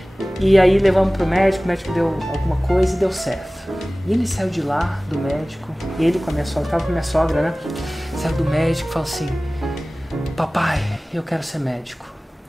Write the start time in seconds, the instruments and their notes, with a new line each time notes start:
Already playing: upright bass A#1, grand piano D#5
0.19 grand piano G3 C4 F4 A4, snare, ride
0.36 upright bass F1, ride
0.86 upright bass G1, hi-hat pedal, ride
1.03 snare
1.19 grand piano G5, snare, ride
1.35 upright bass A#1, grand piano G3 C4 F4 A4, ride
1.85 upright bass A1, grand piano G3 C4 F4 G4 A#5, hi-hat pedal, ride
2.19 grand piano A5, snare
2.34 upright bass C2, ride
2.69 grand piano F5
2.83 upright bass D2, hi-hat pedal, ride
3.16 grand piano E5, ride
3.32 upright bass E2, ride
3.67 grand piano G#3 A#3 D#4 E4
3.81 upright bass F#2, hi-hat pedal, ride
4.14 ride
4.31 upright bass G#2, ride
4.81 upright bass G2, hi-hat pedal, ride
5.13 grand piano C#3 F#3 B3 E4, ride
5.30 upright bass A2, ride
5.80 upright bass A1, grand piano C#3 F#3 B3 E4, hi-hat pedal, ride
6.30 upright bass C#2, ride
6.46 snare
6.63 grand piano D5, snare
6.79 upright bass B1, hi-hat pedal, ride
6.84 grand piano C#5
7.13 grand piano B4, ride
7.29 upright bass D#2, ride
7.33 grand piano C5
7.64 grand piano D#3 G#3 C#4 D#4 F4
7.78 upright bass C#2, hi-hat pedal, ride
7.83 grand piano F#4
7.96 snare
8.12 grand piano C3 F3 A#3 D#4 A#4, snare
8.28 upright bass C2, ride
8.32 grand piano C5
8.47 grand piano C#5
8.65 grand piano C5
8.77 upright bass A#1, hi-hat pedal, ride
8.82 grand piano A#4
9.11 grand piano F#4, ride
9.27 upright bass C#2, grand piano F4, ride
9.61 grand piano D#3 G#3 C#4 F4 G#4
9.77 upright bass D#2, hi-hat pedal, ride
9.93 upright bass C#2
10.09 upright bass C2, grand piano D#3 G#3 C#4 F4, ride
10.26 upright bass F2, ride
10.75 upright bass G#2, hi-hat pedal, ride
10.91 grand piano F5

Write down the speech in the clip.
E aí levamos para o médico, o médico deu alguma coisa e deu certo. E ele saiu de lá do médico, ele com a minha sogra, estava com a minha sogra, né? Saiu do médico e falou assim: Papai, eu quero ser médico.